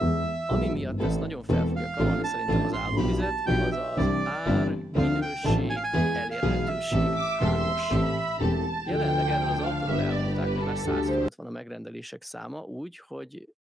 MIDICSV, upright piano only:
0, 0, Header, 1, 2, 480
1, 0, Start_track
1, 0, Key_signature, 0, "minor"
1, 0, Tempo, 494234
1, 972, Time_signature, 4, 2, 24, 8
1, 10959, End_track
2, 0, Start_track
2, 0, Title_t, "Upright piano"
2, 0, Program_c, 0, 0
2, 9, Note_on_c, 0, 52, 66
2, 9, Note_on_c, 0, 56, 51
2, 13, Note_on_c, 0, 40, 65
2, 15, Note_on_c, 0, 59, 46
2, 17, Note_on_c, 0, 68, 60
2, 210, Note_off_c, 0, 56, 0
2, 212, Note_off_c, 0, 40, 0
2, 212, Note_off_c, 0, 52, 0
2, 213, Note_off_c, 0, 59, 0
2, 214, Note_off_c, 0, 68, 0
2, 492, Note_on_c, 0, 52, 53
2, 494, Note_on_c, 0, 35, 64
2, 495, Note_on_c, 0, 47, 61
2, 496, Note_on_c, 0, 56, 50
2, 496, Note_on_c, 0, 68, 58
2, 498, Note_on_c, 0, 59, 50
2, 694, Note_off_c, 0, 52, 0
2, 695, Note_off_c, 0, 35, 0
2, 695, Note_off_c, 0, 47, 0
2, 695, Note_off_c, 0, 68, 0
2, 696, Note_off_c, 0, 56, 0
2, 696, Note_off_c, 0, 59, 0
2, 794, Note_on_c, 0, 30, 35
2, 848, Note_on_c, 0, 31, 46
2, 853, Note_off_c, 0, 30, 0
2, 910, Note_off_c, 0, 31, 0
2, 910, Note_on_c, 0, 32, 47
2, 966, Note_on_c, 0, 52, 46
2, 970, Note_on_c, 0, 45, 64
2, 970, Note_on_c, 0, 59, 44
2, 971, Note_off_c, 0, 32, 0
2, 971, Note_on_c, 0, 33, 57
2, 971, Note_on_c, 0, 60, 43
2, 976, Note_on_c, 0, 69, 53
2, 1171, Note_off_c, 0, 52, 0
2, 1174, Note_off_c, 0, 33, 0
2, 1174, Note_off_c, 0, 45, 0
2, 1174, Note_off_c, 0, 59, 0
2, 1174, Note_off_c, 0, 60, 0
2, 1177, Note_off_c, 0, 69, 0
2, 1444, Note_on_c, 0, 52, 60
2, 1449, Note_on_c, 0, 40, 73
2, 1451, Note_on_c, 0, 28, 61
2, 1451, Note_on_c, 0, 60, 53
2, 1451, Note_on_c, 0, 69, 65
2, 1452, Note_on_c, 0, 59, 50
2, 1651, Note_off_c, 0, 52, 0
2, 1653, Note_off_c, 0, 40, 0
2, 1654, Note_off_c, 0, 60, 0
2, 1655, Note_off_c, 0, 28, 0
2, 1655, Note_off_c, 0, 59, 0
2, 1655, Note_off_c, 0, 69, 0
2, 1931, Note_on_c, 0, 60, 53
2, 1932, Note_on_c, 0, 53, 58
2, 1933, Note_on_c, 0, 33, 64
2, 1934, Note_on_c, 0, 45, 62
2, 1934, Note_on_c, 0, 62, 53
2, 1938, Note_on_c, 0, 69, 62
2, 2135, Note_off_c, 0, 53, 0
2, 2135, Note_off_c, 0, 60, 0
2, 2136, Note_off_c, 0, 33, 0
2, 2136, Note_off_c, 0, 45, 0
2, 2136, Note_off_c, 0, 62, 0
2, 2138, Note_off_c, 0, 69, 0
2, 2408, Note_on_c, 0, 60, 52
2, 2409, Note_on_c, 0, 53, 56
2, 2411, Note_on_c, 0, 62, 54
2, 2411, Note_on_c, 0, 69, 66
2, 2412, Note_on_c, 0, 33, 72
2, 2413, Note_on_c, 0, 45, 72
2, 2613, Note_off_c, 0, 53, 0
2, 2613, Note_off_c, 0, 60, 0
2, 2614, Note_off_c, 0, 62, 0
2, 2614, Note_off_c, 0, 69, 0
2, 2615, Note_off_c, 0, 33, 0
2, 2616, Note_off_c, 0, 45, 0
2, 2720, Note_on_c, 0, 32, 35
2, 2774, Note_on_c, 0, 33, 45
2, 2778, Note_off_c, 0, 32, 0
2, 2831, Note_on_c, 0, 34, 55
2, 2835, Note_off_c, 0, 33, 0
2, 2879, Note_on_c, 0, 53, 52
2, 2881, Note_on_c, 0, 59, 46
2, 2882, Note_on_c, 0, 62, 48
2, 2885, Note_on_c, 0, 35, 62
2, 2885, Note_on_c, 0, 67, 62
2, 2886, Note_on_c, 0, 47, 58
2, 2893, Note_off_c, 0, 34, 0
2, 3088, Note_off_c, 0, 53, 0
2, 3089, Note_off_c, 0, 59, 0
2, 3090, Note_off_c, 0, 62, 0
2, 3091, Note_off_c, 0, 67, 0
2, 3092, Note_off_c, 0, 35, 0
2, 3092, Note_off_c, 0, 47, 0
2, 3370, Note_on_c, 0, 47, 71
2, 3370, Note_on_c, 0, 62, 60
2, 3372, Note_on_c, 0, 35, 69
2, 3372, Note_on_c, 0, 53, 66
2, 3374, Note_on_c, 0, 59, 55
2, 3376, Note_on_c, 0, 67, 68
2, 3574, Note_off_c, 0, 47, 0
2, 3574, Note_off_c, 0, 62, 0
2, 3575, Note_off_c, 0, 35, 0
2, 3575, Note_off_c, 0, 53, 0
2, 3576, Note_off_c, 0, 59, 0
2, 3577, Note_off_c, 0, 67, 0
2, 3849, Note_on_c, 0, 60, 54
2, 3852, Note_on_c, 0, 52, 63
2, 3853, Note_on_c, 0, 36, 68
2, 3854, Note_on_c, 0, 48, 68
2, 3854, Note_on_c, 0, 62, 55
2, 3855, Note_on_c, 0, 67, 63
2, 4053, Note_off_c, 0, 60, 0
2, 4054, Note_off_c, 0, 52, 0
2, 4055, Note_off_c, 0, 36, 0
2, 4055, Note_off_c, 0, 48, 0
2, 4055, Note_off_c, 0, 62, 0
2, 4056, Note_off_c, 0, 67, 0
2, 4335, Note_on_c, 0, 52, 59
2, 4336, Note_on_c, 0, 60, 53
2, 4336, Note_on_c, 0, 62, 55
2, 4337, Note_on_c, 0, 43, 66
2, 4338, Note_on_c, 0, 31, 73
2, 4340, Note_on_c, 0, 67, 60
2, 4535, Note_off_c, 0, 52, 0
2, 4535, Note_off_c, 0, 60, 0
2, 4535, Note_off_c, 0, 62, 0
2, 4536, Note_off_c, 0, 31, 0
2, 4536, Note_off_c, 0, 43, 0
2, 4537, Note_off_c, 0, 67, 0
2, 4809, Note_on_c, 0, 53, 56
2, 4811, Note_on_c, 0, 60, 56
2, 4811, Note_on_c, 0, 62, 54
2, 4812, Note_on_c, 0, 50, 71
2, 4814, Note_on_c, 0, 38, 60
2, 4814, Note_on_c, 0, 69, 56
2, 5009, Note_off_c, 0, 53, 0
2, 5010, Note_off_c, 0, 60, 0
2, 5010, Note_off_c, 0, 62, 0
2, 5011, Note_off_c, 0, 50, 0
2, 5012, Note_off_c, 0, 38, 0
2, 5012, Note_off_c, 0, 69, 0
2, 5293, Note_on_c, 0, 33, 73
2, 5294, Note_on_c, 0, 45, 75
2, 5294, Note_on_c, 0, 53, 61
2, 5294, Note_on_c, 0, 69, 73
2, 5295, Note_on_c, 0, 62, 55
2, 5296, Note_on_c, 0, 60, 58
2, 5490, Note_off_c, 0, 33, 0
2, 5490, Note_off_c, 0, 45, 0
2, 5490, Note_off_c, 0, 53, 0
2, 5490, Note_off_c, 0, 62, 0
2, 5490, Note_off_c, 0, 69, 0
2, 5491, Note_off_c, 0, 60, 0
2, 5763, Note_on_c, 0, 52, 69
2, 5767, Note_on_c, 0, 59, 56
2, 5768, Note_on_c, 0, 56, 53
2, 5768, Note_on_c, 0, 68, 67
2, 5769, Note_on_c, 0, 40, 71
2, 5964, Note_off_c, 0, 52, 0
2, 5965, Note_off_c, 0, 40, 0
2, 5965, Note_off_c, 0, 56, 0
2, 5965, Note_off_c, 0, 59, 0
2, 5965, Note_off_c, 0, 68, 0
2, 6239, Note_on_c, 0, 47, 68
2, 6239, Note_on_c, 0, 52, 55
2, 6241, Note_on_c, 0, 35, 68
2, 6241, Note_on_c, 0, 56, 58
2, 6241, Note_on_c, 0, 68, 72
2, 6242, Note_on_c, 0, 59, 56
2, 6440, Note_off_c, 0, 47, 0
2, 6440, Note_off_c, 0, 52, 0
2, 6441, Note_off_c, 0, 35, 0
2, 6441, Note_off_c, 0, 56, 0
2, 6441, Note_off_c, 0, 68, 0
2, 6442, Note_off_c, 0, 59, 0
2, 6717, Note_on_c, 0, 52, 51
2, 6719, Note_on_c, 0, 45, 59
2, 6719, Note_on_c, 0, 57, 49
2, 6721, Note_on_c, 0, 33, 60
2, 6721, Note_on_c, 0, 60, 50
2, 6724, Note_on_c, 0, 67, 58
2, 6918, Note_off_c, 0, 52, 0
2, 6920, Note_off_c, 0, 33, 0
2, 6920, Note_off_c, 0, 45, 0
2, 6920, Note_off_c, 0, 57, 0
2, 6920, Note_off_c, 0, 60, 0
2, 6922, Note_off_c, 0, 67, 0
2, 7200, Note_on_c, 0, 52, 65
2, 7202, Note_on_c, 0, 40, 67
2, 7205, Note_on_c, 0, 57, 51
2, 7206, Note_on_c, 0, 60, 57
2, 7206, Note_on_c, 0, 67, 66
2, 7207, Note_on_c, 0, 28, 70
2, 7400, Note_off_c, 0, 52, 0
2, 7401, Note_off_c, 0, 40, 0
2, 7402, Note_off_c, 0, 57, 0
2, 7402, Note_off_c, 0, 60, 0
2, 7403, Note_off_c, 0, 28, 0
2, 7403, Note_off_c, 0, 67, 0
2, 7677, Note_on_c, 0, 57, 49
2, 7678, Note_on_c, 0, 52, 54
2, 7679, Note_on_c, 0, 45, 62
2, 7679, Note_on_c, 0, 60, 52
2, 7680, Note_on_c, 0, 33, 62
2, 7681, Note_on_c, 0, 67, 63
2, 7881, Note_off_c, 0, 52, 0
2, 7881, Note_off_c, 0, 57, 0
2, 7882, Note_off_c, 0, 45, 0
2, 7882, Note_off_c, 0, 60, 0
2, 7883, Note_off_c, 0, 33, 0
2, 7883, Note_off_c, 0, 67, 0
2, 8160, Note_on_c, 0, 52, 60
2, 8163, Note_on_c, 0, 28, 67
2, 8163, Note_on_c, 0, 57, 50
2, 8164, Note_on_c, 0, 60, 46
2, 8167, Note_on_c, 0, 40, 58
2, 8169, Note_on_c, 0, 67, 59
2, 8365, Note_off_c, 0, 52, 0
2, 8366, Note_off_c, 0, 28, 0
2, 8367, Note_off_c, 0, 57, 0
2, 8367, Note_off_c, 0, 60, 0
2, 8368, Note_off_c, 0, 40, 0
2, 8370, Note_off_c, 0, 67, 0
2, 8625, Note_on_c, 0, 53, 43
2, 8639, Note_on_c, 0, 57, 38
2, 8644, Note_on_c, 0, 50, 52
2, 8645, Note_on_c, 0, 38, 48
2, 8653, Note_on_c, 0, 62, 36
2, 8665, Note_on_c, 0, 69, 44
2, 9549, Note_off_c, 0, 53, 0
2, 9556, Note_off_c, 0, 57, 0
2, 9559, Note_off_c, 0, 38, 0
2, 9559, Note_off_c, 0, 50, 0
2, 9563, Note_off_c, 0, 62, 0
2, 9569, Note_off_c, 0, 69, 0
2, 9591, Note_on_c, 0, 50, 50
2, 9605, Note_on_c, 0, 55, 43
2, 9612, Note_on_c, 0, 43, 54
2, 9613, Note_on_c, 0, 31, 60
2, 9619, Note_on_c, 0, 59, 47
2, 9629, Note_on_c, 0, 67, 50
2, 10510, Note_off_c, 0, 50, 0
2, 10517, Note_off_c, 0, 55, 0
2, 10520, Note_off_c, 0, 43, 0
2, 10521, Note_off_c, 0, 31, 0
2, 10524, Note_off_c, 0, 59, 0
2, 10529, Note_off_c, 0, 67, 0
2, 10544, Note_on_c, 0, 50, 46
2, 10557, Note_on_c, 0, 55, 39
2, 10558, Note_off_c, 0, 50, 0
2, 10564, Note_on_c, 0, 38, 49
2, 10564, Note_on_c, 0, 50, 50
2, 10567, Note_on_c, 0, 57, 42
2, 10582, Note_on_c, 0, 67, 44
2, 10959, Note_off_c, 0, 38, 0
2, 10959, Note_off_c, 0, 50, 0
2, 10959, Note_off_c, 0, 55, 0
2, 10959, Note_off_c, 0, 57, 0
2, 10959, Note_off_c, 0, 67, 0
2, 10959, End_track
0, 0, End_of_file